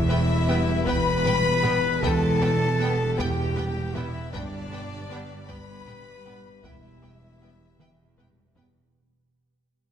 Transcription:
Already playing: E1 E2 E3 B3 E4 G4 B4 E5
0.09 G3 B3 B4 G5
0.48 G3 B3 B4 G5
0.86 E1 E2 E3 B3 B4 G5 B5, taiko
1.25 G3 B3 B4 G5, taiko low-mid
1.62 G3 B3 B4 G5, taiko low-mid
2.01 E1 E2 B3 A4 B4 G5 A5, taiko
2.41 G3 B3 B4 G5, taiko rim
2.79 G3 B3 B4 G5
3.18 E1 E2 E3 B3 G4 B4 G5, taiko
3.56 G3 B3 B4 G5, taiko low-mid
3.94 G3 B3 E4 B4 E5 G5, taiko low-mid
4.32 G1 G2 G3 B3 D4 G4 B4 D5 G5, taiko
4.71 B3 B4 G5
5.10 G3 B3 B4 G5
5.48 G1 G2 G3 B3 B4 G5 B5, taiko
5.87 B3 B4 G5, taiko low-mid
6.25 G3 B3 D4 B4 G5, taiko low-mid
6.63 E1 E2 E3 B3 E4 B4 E5 G5, taiko
7.02 G3 B3 B4 G5, taiko rim
7.41 G3 B3 B4 G5
7.79 E1 E2 E3 B3 B4 G5, taiko mid
8.18 G3 B3 B4 G5, taiko low-mid
8.55 G3 B3 B4 G5, taiko low

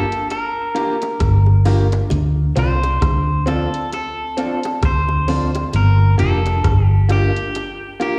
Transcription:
Already playing: A4
0.12 closed hi-hat
0.30 A#4, closed hi-hat, high bongo
0.75 A#3 D4 F4 G4 A#4, closed hi-hat
1.02 closed hi-hat, high bongo
1.20 G1 G2, kick, cross-stick, closed hi-hat
1.46 high bongo
1.65 A#3 D4 F4 G4 A#4, open hi-hat, low bongo
1.92 muted clean electric guitar stroke, closed hi-hat, high bongo
2.10 D2 D3, closed hi-hat, high bongo
2.56 C2 C3 C4 D4 F4 A4 C5, closed hi-hat
2.83 closed hi-hat, high bongo
3.01 D2 D3, kick, cross-stick, closed hi-hat
3.46 C4 D4 F4 A4, closed hi-hat, high bongo, low bongo
3.74 closed hi-hat
3.93 A4, closed hi-hat, high bongo
4.37 C4 D4 F4 A4, closed hi-hat
4.63 closed hi-hat, high bongo
4.83 D2 D3 C5, kick, cross-stick, closed hi-hat
5.09 high bongo
5.28 C4 D4 F4 A4, open hi-hat, low bongo
5.55 muted clean electric guitar stroke, closed hi-hat, high bongo
5.73 G1 G2 A#4, closed hi-hat, high bongo
6.18 F1 F2 A#3 D4 F4 G4 A4 A#4, closed hi-hat
6.46 closed hi-hat, high bongo
6.64 G1 G2, kick, cross-stick, closed hi-hat
6.86 G4
7.09 A#3 D4 F4 G4 A#4, cross-stick, closed hi-hat, high bongo, low bongo
7.36 closed hi-hat
7.55 closed hi-hat, high bongo
8.00 A#3 D4 F4 G4 A#4, closed hi-hat

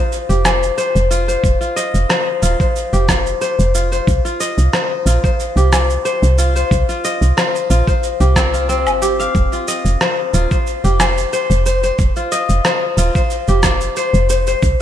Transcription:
Already playing: F4 C5 D#5
0.12 cabasa
0.29 F1 G4, cabasa
0.45 C5, cross-stick, cabasa, low woodblock
0.63 cabasa
0.78 C5, cabasa
0.95 F1, cabasa
1.11 F4, cabasa
1.28 C5, cabasa
1.44 F1, kick, cabasa
1.61 F4, cabasa
1.76 D#5, cabasa
1.94 F1, cabasa
2.09 C5, cross-stick, cabasa
2.42 D#1 F4, cabasa
2.60 C5, kick, cabasa
2.76 cabasa
2.93 F1 G4, cabasa
3.09 C5, kick, cross-stick, cabasa
3.26 cabasa
3.41 C5, cabasa
3.59 F1, cabasa
3.75 F4, cabasa
3.92 C5, cabasa
4.07 C2, kick, cabasa
4.25 F4, cabasa
4.40 D#5, cabasa
4.58 C2, cabasa
4.73 C5, cross-stick, cabasa
5.06 A#1 F4, cabasa
5.24 C5, kick, cabasa
5.40 cabasa
5.56 C2 G4, cabasa
5.72 C5, cross-stick, cabasa, low woodblock
5.90 cabasa
6.05 C5, cabasa
6.22 C2, cabasa
6.38 F4, cabasa
6.56 C5, cabasa
6.71 C2, kick, cabasa
6.89 F4, cabasa
7.04 D#5, cabasa
7.21 C2, cabasa
7.37 C5, cross-stick, cabasa
7.55 cabasa
7.70 A#1 F4, cabasa
7.87 C5, kick, cabasa
8.03 cabasa
8.20 C2 G4, cabasa
8.36 C4, kick, cross-stick, cabasa
8.54 F4, cabasa
8.69 C4, cabasa
8.86 G1, cabasa, low woodblock
9.02 G4, cabasa
9.20 F5, cabasa
9.35 F1, kick, cabasa
9.53 F4, cabasa
9.68 D#5, cabasa
9.85 F1, cabasa
10.01 C5, cross-stick, cabasa
10.34 D#1 F4, cabasa
10.51 C5, kick, cabasa
10.67 cabasa
10.84 F1 G4, cabasa
11.00 C5, cross-stick, cabasa, low woodblock
11.18 cabasa
11.33 C5, cabasa
11.50 F1, cabasa
11.66 C5, cabasa
11.83 C5, cabasa
11.99 F1, kick, cabasa
12.16 F4, cabasa
12.32 D#5, cabasa
12.49 F1, cabasa
12.65 C5, cross-stick, cabasa
12.97 D#1 F4, cabasa
13.15 C5, kick, cabasa
13.30 cabasa
13.48 F1 G4, cabasa
13.63 C5, kick, cross-stick, cabasa
13.81 cabasa
13.96 C5, cabasa
14.13 F1, cabasa
14.29 C5, cabasa
14.47 C5, cabasa
14.62 C2, kick, cabasa

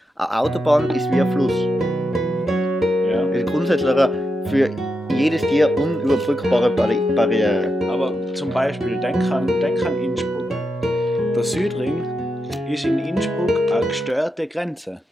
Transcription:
0.44 B2
0.79 F#4
1.12 F#3 B4
1.49 A#4
1.79 D#3 B4
2.13 E3 B4
2.47 F#3 C#4 F#4 C#5
2.82 A#4
3.13 C#4
3.47 G#4
3.81 F#4
4.13 C#4
4.45 G#2
4.78 F#4
5.10 G#3 B4
5.43 A#4
5.77 B4
6.09 B4
6.43 F#3 A#4
6.78 G#4
7.09 C#4
7.45 F#4
7.81 A#4
8.14 F#4
8.47 B2
8.81 F#4
9.14 F#3 B4
9.48 A#4
9.82 B4
10.18 B4
10.50 B2 C#5
10.83 A#4
11.18 G#3
11.53 G#4
11.86 F#4
12.18 B3
12.50 C#3
12.84 E4
13.16 G#3 B4
13.48 A#4
13.82 B4

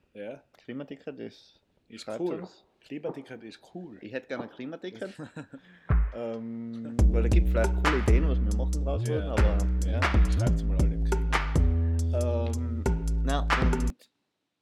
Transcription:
0.03 closed hi-hat
0.36 closed hi-hat
0.68 closed hi-hat
0.90 closed hi-hat
1.12 closed hi-hat
1.56 closed hi-hat
1.63 closed hi-hat
1.70 closed hi-hat
1.77 closed hi-hat
2.10 closed hi-hat
2.42 clap, closed hi-hat
2.64 closed hi-hat
2.86 closed hi-hat
3.08 clap
3.29 closed hi-hat
3.40 closed hi-hat
3.51 closed hi-hat
3.84 closed hi-hat
4.16 closed hi-hat
4.38 clap
4.60 closed hi-hat
5.03 closed hi-hat
5.11 closed hi-hat
5.18 closed hi-hat
5.25 closed hi-hat
5.58 closed hi-hat
5.90 kick, clap, closed hi-hat
6.12 closed hi-hat
6.34 closed hi-hat
6.99 B1, kick, closed hi-hat
7.32 B1, kick, closed hi-hat
7.64 cross-stick, closed hi-hat
7.86 clap, closed hi-hat
8.08 B1, kick, closed hi-hat
8.51 closed hi-hat
8.73 closed hi-hat
8.95 B2
9.06 closed hi-hat
9.16 B1
9.38 B1, kick, cross-stick, clap, closed hi-hat
9.60 closed hi-hat
9.82 closed hi-hat
9.92 F#2
10.03 B1, clap
10.14 B1, kick
10.25 closed hi-hat
10.32 B2, closed hi-hat
10.40 closed hi-hat
10.47 A1, kick, closed hi-hat
10.79 A1, kick, closed hi-hat
11.12 cross-stick, closed hi-hat
11.34 G1, clap, closed hi-hat
11.45 A1
11.56 E2, kick, closed hi-hat
11.99 closed hi-hat
12.21 closed hi-hat
12.53 closed hi-hat
12.86 A1, kick, cross-stick, closed hi-hat
13.08 closed hi-hat
13.29 closed hi-hat
13.51 clap
13.62 A1, kick
13.73 cross-stick, closed hi-hat
13.80 closed hi-hat

